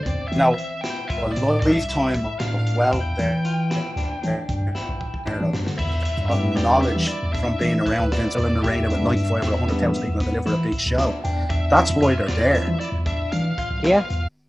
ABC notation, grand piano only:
X:1
M:11/8
L:1/8
Q:1/4=115
K:Ephr
V:1 name="Grand piano"
z8 z3 | z8 z3 | z2 [G,B,D]2 [G,B,E] z6 | z [G,B,D] z2 [G,B,D] z4 e g |
z [F,CE] z2 [F,CE] z6 |]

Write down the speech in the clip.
know a lifetime of wealth there of, of knowledge from being around Vince in the arena with 95 or 100,000 people and deliver a big show that's why they're there Yeah.